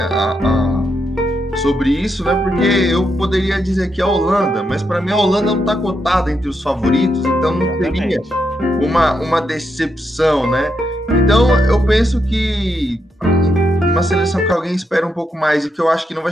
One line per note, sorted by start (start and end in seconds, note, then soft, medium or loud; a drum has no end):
0.00 0.37 F2 medium
0.00 0.39 G3 medium
0.00 0.41 C4 medium
0.00 0.42 D4 medium
0.11 1.11 G4 medium
0.40 2.52 F1 medium
0.40 2.51 G3 soft
0.40 2.56 C4 soft
0.40 2.56 D4 soft
1.17 1.50 A#4 medium
1.53 2.18 A4 medium
2.26 2.60 G4 medium
2.52 4.30 C#2 medium
2.52 5.39 F3 medium
2.58 5.41 B3 medium
2.62 5.42 D#4 medium
4.05 4.36 G#4 medium
4.35 muted upright bass stroke soft
4.40 5.05 G4 medium
4.69 6.08 G#1 medium
5.11 5.66 G#4 medium
5.40 6.83 F3 soft
5.40 6.83 B3 soft
5.40 6.84 D#4 soft
6.12 6.46 B1 medium
6.48 6.81 C#2 medium
6.83 7.87 D#2 medium
6.83 8.58 G3 medium
6.83 8.60 C4 soft
6.83 8.62 F4 soft
7.25 7.57 C5 medium
7.61 8.25 A#4 medium
7.90 8.93 D2 medium
8.31 8.86 C5 medium
8.60 11.08 G3 soft
8.60 11.10 C4 soft
8.60 11.12 F4 soft
8.97 11.07 A#1 medium
10.44 10.77 C5 medium
10.79 11.44 A#4 medium
11.08 12.84 C2 medium
11.08 13.23 A#3 medium
11.08 13.24 D#4 medium
11.13 13.25 F4 medium
11.49 11.84 D5 medium
12.88 muted upright bass stroke soft
13.22 14.52 F2 medium
13.22 14.52 F3 medium
13.22 14.52 A3 medium
13.22 14.52 D#4 medium
13.27 13.55 G4 medium
13.56 13.81 G4 medium
13.82 14.05 F4 medium
14.11 14.29 G4 medium
14.38 14.52 A4 medium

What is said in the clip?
A, a, sobre isso, né? Porque eu poderia dizer que a Holanda, mas para mim a Holanda não está cotada entre os favoritos, então não Exatamente. seria uma, uma decepção, né? Então, eu penso que uma seleção que alguém espera um pouco mais e que eu acho que não vai